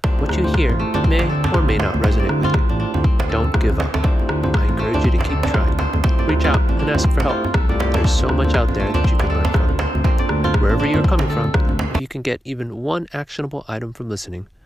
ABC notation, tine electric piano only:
X:1
M:4/4
L:1/16
Q:"Swing 16ths" 1/4=120
K:Dm
V:1 name="Tine electric piano"
[A,EFGc]3 [A,EFGc]4 [A,EFGc]2 z3 [A,EFGc] z3 | [A,EFGc]3 [A,EFGc]4 [A,EFGc]2 z3 [A,EFGc] z3 | [A,EFGc]3 [A,EFGc]4 [A,EFGc]2 z3 [A,EFGc] z3 | [A,EFGc]3 [A,EFGc]4 [A,EFGc]2 z [A,EFGc] z2 [A,EFGd]3 |
[B,DFAc]3 [B,DFAc]4 [B,DFAc]2 z3 [B,DFAc] z3 | [B,DFAc]3 [B,DFAc]4 [B,DFAc]2 z3 [B,DFAc] z3 |]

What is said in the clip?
what you hear may or may not resonate with you. Don't give up. I encourage you to keep trying. Reach out and ask for help. There's so much out there that you can learn from. Wherever you're coming from, if you can get even one actionable item from listening,